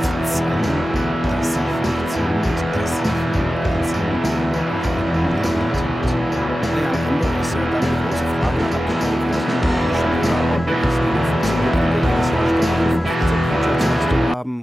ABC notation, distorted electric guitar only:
X:1
M:4/4
L:1/16
Q:1/4=100
K:Emix
V:1 name="Distorted electric guitar" clef=bass
[E,,B,,E,] [B,,E,] [E,,B,,E,] [B,,E,] [E,,B,,E,]2 [E,,B,,E,]3 [B,,E,] [E,,B,,E,] [B,,E,] [E,,B,,E,]2 [E,,B,,E,] [B,,E,] | [E,,B,,E,] [B,,E,] [E,,B,,E,] [B,,E,] [E,,B,,E,]2 [E,,B,,E,]3 [B,,E,] [E,,B,,E,] [B,,E,] [E,,B,,E,]2 [E,,B,,E,] [B,,E,] | [E,,B,,E,] [B,,E,] [E,,B,,E,] [B,,E,] [E,,B,,E,]2 [E,,B,,E,]3 [B,,E,] [E,,B,,E,] [B,,E,] [E,,B,,E,]2 [E,,B,,E,] [B,,E,] | [E,,B,,E,] [B,,E,] [E,,B,,E,] [B,,E,] [E,,B,,E,]2 [E,,B,,E,]3 [B,,E,] [E,,B,,E,] [B,,E,] [E,,B,,E,]2 [E,,B,,E,] [B,,E,] |
[E,,B,,E,]2 [E,,B,,E,] [B,,E,] [E,,B,,E,] [B,,E,]2 [B,,E,]3 [E,,B,,E,]2 [E,,B,,E,] [B,,E,] [E,,B,,E,] [B,,E,] | [E,,B,,E,]2 [E,,B,,E,] [B,,E,] [E,,B,,E,] [B,,E,]2 [B,,E,]3 [E,,B,,E,]2 [E,,B,,E,] [B,,E,] [E,,B,,E,] [B,,E,] |]